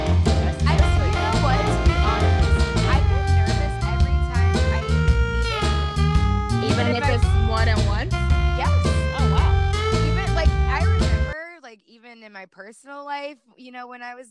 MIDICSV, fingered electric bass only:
0, 0, Header, 1, 2, 480
1, 0, Start_track
1, 0, Tempo, 536673
1, 711, Time_signature, 4, 2, 24, 8
1, 10132, End_track
2, 0, Start_track
2, 0, Title_t, "Fingered electric bass"
2, 0, Program_c, 0, 33
2, 66, Note_on_c, 0, 41, 84
2, 173, Note_off_c, 0, 41, 0
2, 230, Note_on_c, 0, 38, 102
2, 423, Note_off_c, 0, 38, 0
2, 542, Note_on_c, 0, 39, 96
2, 649, Note_off_c, 0, 39, 0
2, 705, Note_on_c, 0, 29, 106
2, 1007, Note_off_c, 0, 29, 0
2, 1190, Note_on_c, 0, 33, 96
2, 1382, Note_off_c, 0, 33, 0
2, 1492, Note_on_c, 0, 34, 102
2, 1602, Note_off_c, 0, 34, 0
2, 1664, Note_on_c, 0, 38, 91
2, 1857, Note_off_c, 0, 38, 0
2, 1970, Note_on_c, 0, 41, 86
2, 2080, Note_off_c, 0, 41, 0
2, 2143, Note_on_c, 0, 38, 100
2, 2336, Note_off_c, 0, 38, 0
2, 2453, Note_on_c, 0, 33, 84
2, 2561, Note_off_c, 0, 33, 0
2, 2622, Note_on_c, 0, 29, 93
2, 2815, Note_off_c, 0, 29, 0
2, 2934, Note_on_c, 0, 29, 87
2, 3042, Note_off_c, 0, 29, 0
2, 3110, Note_on_c, 0, 34, 77
2, 3301, Note_off_c, 0, 34, 0
2, 3416, Note_on_c, 0, 36, 80
2, 3523, Note_off_c, 0, 36, 0
2, 3581, Note_on_c, 0, 38, 86
2, 3775, Note_off_c, 0, 38, 0
2, 3892, Note_on_c, 0, 41, 80
2, 4000, Note_off_c, 0, 41, 0
2, 4063, Note_on_c, 0, 38, 83
2, 4256, Note_off_c, 0, 38, 0
2, 4369, Note_on_c, 0, 39, 77
2, 4478, Note_off_c, 0, 39, 0
2, 4544, Note_on_c, 0, 34, 99
2, 4845, Note_off_c, 0, 34, 0
2, 5027, Note_on_c, 0, 38, 80
2, 5219, Note_off_c, 0, 38, 0
2, 5334, Note_on_c, 0, 39, 79
2, 5442, Note_off_c, 0, 39, 0
2, 5502, Note_on_c, 0, 43, 80
2, 5696, Note_off_c, 0, 43, 0
2, 5817, Note_on_c, 0, 46, 82
2, 5924, Note_off_c, 0, 46, 0
2, 5992, Note_on_c, 0, 43, 86
2, 6183, Note_off_c, 0, 43, 0
2, 6299, Note_on_c, 0, 31, 82
2, 6406, Note_off_c, 0, 31, 0
2, 6465, Note_on_c, 0, 29, 100
2, 6658, Note_off_c, 0, 29, 0
2, 6781, Note_on_c, 0, 29, 90
2, 6887, Note_off_c, 0, 29, 0
2, 6952, Note_on_c, 0, 34, 79
2, 7143, Note_off_c, 0, 34, 0
2, 7256, Note_on_c, 0, 36, 83
2, 7364, Note_off_c, 0, 36, 0
2, 7427, Note_on_c, 0, 38, 85
2, 7620, Note_off_c, 0, 38, 0
2, 7738, Note_on_c, 0, 41, 75
2, 7846, Note_off_c, 0, 41, 0
2, 7912, Note_on_c, 0, 38, 84
2, 8104, Note_off_c, 0, 38, 0
2, 8218, Note_on_c, 0, 39, 82
2, 8326, Note_off_c, 0, 39, 0
2, 8389, Note_on_c, 0, 29, 102
2, 8691, Note_off_c, 0, 29, 0
2, 8873, Note_on_c, 0, 33, 90
2, 9065, Note_off_c, 0, 33, 0
2, 9183, Note_on_c, 0, 34, 84
2, 9290, Note_off_c, 0, 34, 0
2, 9353, Note_on_c, 0, 38, 83
2, 9546, Note_off_c, 0, 38, 0
2, 9663, Note_on_c, 0, 41, 79
2, 9770, Note_off_c, 0, 41, 0
2, 9834, Note_on_c, 0, 38, 85
2, 10026, Note_off_c, 0, 38, 0
2, 10132, End_track
0, 0, End_of_file